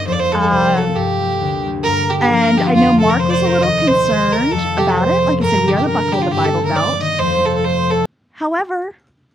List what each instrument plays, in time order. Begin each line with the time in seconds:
Already playing: harp G2 A#3 C4 D#4
0.06 harp F2, fiddle C5
0.12 fiddle D5
0.19 fiddle C5
0.31 harp G3 A3 F4, fiddle A4
0.41 fiddle A4
0.50 harp C2, fiddle C5
0.77 harp G3 A3 F4, fiddle A4
0.95 harp G2, fiddle G4
1.20 harp G3 A3 A#3
1.41 harp D2
1.66 harp G3 A3 A#3
1.84 harp G2, fiddle A#4, accordion A#4
2.10 harp D3, fiddle G4, accordion G4
2.20 fiddle G4, accordion G4
2.30 harp F3, fiddle A#4, accordion A#4
2.56 harp A#3, accordion G4, fiddle G4
2.66 accordion F4, fiddle F4
2.74 harp F2, fiddle F4, accordion F4
3.00 harp C3, fiddle A4, accordion A4
3.10 fiddle A#4, accordion A#4
3.18 harp A3, accordion C5, fiddle C5
3.30 fiddle C5 D5, accordion C5
3.44 harp C4, fiddle A#4 C5, accordion C5
3.63 harp D#2, fiddle D#5, accordion D#5
3.88 harp A#2, fiddle C5, accordion C5
4.08 harp D#3
4.33 harp G3, fiddle A#4, accordion A#4
4.51 harp F2, fiddle A4, accordion A4
4.77 harp C3, fiddle G4, accordion G4
4.88 fiddle A4, accordion A4
4.96 harp A3, accordion C5, fiddle C5
5.22 harp C4
5.41 harp G2, accordion A#4, fiddle A#4
5.66 harp D3, accordion G4, fiddle G4
5.76 accordion G4, fiddle G4
5.86 harp G3, fiddle A#4, accordion A#4
6.12 harp A#3, accordion G4, fiddle G4
6.21 accordion F4, fiddle F4
6.31 harp G2, accordion G4, fiddle G4
6.43 accordion A4, fiddle A4
6.56 harp D#3
6.65 accordion A#4, fiddle A#4
6.74 harp D#4, accordion D5, fiddle D5
7.00 harp D#3, accordion D#5, fiddle D#5
7.19 harp F2, accordion C5, fiddle C5
7.45 harp C3, fiddle A4
7.55 fiddle A4, accordion A4
7.64 harp A3, fiddle C5, accordion C5
7.90 harp C4, fiddle A4, accordion A4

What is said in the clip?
Um, and I know Mark was a little concerned about it. Like I said, we are the buckle of the Bible belt. Uh-huh. However,